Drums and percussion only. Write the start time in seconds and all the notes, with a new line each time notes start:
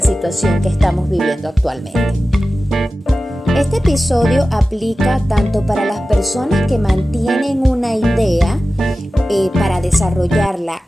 0.05 kick, closed hi-hat
0.43 closed hi-hat
0.62 closed hi-hat
0.81 kick, cross-stick, closed hi-hat
1.20 closed hi-hat
1.38 closed hi-hat
1.57 kick, closed hi-hat
1.96 closed hi-hat
2.15 closed hi-hat
2.33 kick, cross-stick, closed hi-hat
2.71 closed hi-hat
2.90 closed hi-hat
3.09 kick, closed hi-hat
3.48 closed hi-hat
3.66 closed hi-hat
3.85 kick, cross-stick, closed hi-hat
4.23 closed hi-hat
4.42 closed hi-hat
4.61 kick, closed hi-hat
5.00 closed hi-hat
5.18 closed hi-hat
5.37 kick, cross-stick, closed hi-hat
5.75 closed hi-hat
5.94 closed hi-hat
6.13 kick, closed hi-hat
6.51 closed hi-hat
6.70 closed hi-hat
6.89 kick, cross-stick, closed hi-hat
7.27 closed hi-hat
7.46 closed hi-hat
7.65 kick, closed hi-hat
8.04 closed hi-hat
8.22 closed hi-hat
8.40 kick, cross-stick, closed hi-hat
8.78 open hi-hat
8.98 closed hi-hat
9.17 kick, closed hi-hat
9.55 closed hi-hat
9.74 closed hi-hat
9.93 kick, cross-stick, closed hi-hat
10.31 closed hi-hat